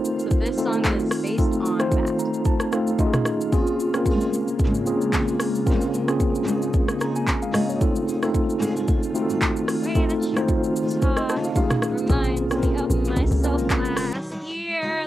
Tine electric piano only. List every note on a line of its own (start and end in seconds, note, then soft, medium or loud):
0.00 0.57 A3 medium
0.00 0.58 C4 medium
0.00 0.58 D#4 medium
0.00 0.58 F4 medium
0.00 0.59 A4 medium
0.00 3.01 A#4 medium
0.00 0.44 C5 medium
0.57 1.23 A3 medium
0.57 1.23 C4 medium
0.57 1.23 D#4 medium
0.57 1.23 F4 medium
0.57 1.24 A4 loud
1.38 1.71 A3 medium
1.38 1.71 C4 medium
1.38 1.71 D#4 medium
1.38 1.71 F4 medium
1.38 1.71 A4 medium
1.79 2.54 A3 medium
1.79 2.54 C4 medium
1.79 2.54 D#4 medium
1.79 2.54 F4 medium
1.79 2.55 C5 loud
2.19 2.44 A#5 medium
2.46 2.71 A5 medium
2.72 2.98 A3 medium
2.72 2.99 C4 medium
2.72 2.98 D#4 medium
2.72 2.99 F4 medium
2.72 2.99 A4 medium
2.72 2.97 F5 medium
2.99 3.43 A3 medium
2.99 3.43 C#4 medium
2.99 3.43 D#4 medium
2.99 3.43 F4 medium
2.99 3.07 F#4 medium
2.99 3.49 D#5 medium
3.07 3.47 G#4 loud
3.52 3.85 A#3 medium
3.52 3.85 C4 medium
3.52 3.85 C#4 medium
3.52 3.86 F4 medium
3.52 3.86 G#4 medium
3.94 4.68 A#3 medium
3.94 4.68 C4 medium
3.94 4.69 C#4 medium
3.94 4.69 F4 medium
3.94 4.69 A#4 medium
4.86 5.52 A#3 medium
4.86 5.52 C4 medium
4.86 5.52 C#4 medium
4.86 5.52 F4 medium
4.86 5.52 G#4 medium
5.66 5.99 A#3 medium
5.66 5.99 C4 medium
5.66 5.99 C#4 medium
5.66 6.00 F4 medium
5.66 6.00 A#4 medium
6.08 6.82 A#3 medium
6.08 6.83 C4 medium
6.08 6.83 C#4 medium
6.08 6.83 F4 medium
6.08 6.83 G#4 medium
7.01 7.15 A#5 medium
7.16 7.41 G#5 medium
7.42 7.54 F5 medium
7.55 7.68 D#5 medium
7.69 7.95 C#5 medium
7.81 8.14 A3 medium
7.81 8.14 C4 medium
7.81 8.14 D#4 medium
7.81 8.14 F4 medium
7.81 8.14 A4 medium
8.22 8.97 A3 medium
8.22 8.97 C4 medium
8.22 8.97 D#4 medium
8.22 8.97 F4 medium
8.22 8.98 A4 loud
9.14 9.80 A3 medium
9.14 9.80 C4 medium
9.14 9.80 D#4 medium
9.14 9.81 F4 medium
9.14 9.22 F#4 medium
9.22 9.84 A4 medium
9.95 10.28 A3 medium
9.95 10.28 C4 medium
9.95 10.28 D#4 medium
9.95 10.28 F4 medium
9.95 10.28 A4 medium
10.36 11.11 A3 medium
10.36 11.11 C4 medium
10.36 11.11 D#4 medium
10.36 11.12 F4 medium
10.36 10.76 C5 loud
11.03 11.17 C5 medium
11.17 11.43 D#5 medium
11.29 11.54 A5 medium
11.44 11.55 F5 medium
11.56 12.00 A3 medium
11.56 12.00 C#4 medium
11.56 12.00 D#4 medium
11.56 12.00 F4 medium
11.56 11.64 G4 medium
11.56 12.06 F5 medium
11.64 12.04 G#4 loud
12.09 12.42 A#3 medium
12.09 12.42 C4 medium
12.09 12.42 C#4 medium
12.09 12.43 F4 medium
12.09 12.43 G#4 medium
12.51 13.25 A#3 medium
12.51 13.26 C4 medium
12.51 13.26 C#4 medium
12.51 13.26 F4 medium
12.51 12.57 A4 medium
12.59 13.29 A#4 medium
13.43 14.09 A#3 medium
13.43 14.09 C4 medium
13.43 14.09 C#4 medium
13.43 14.09 F4 medium
13.43 14.09 A#4 medium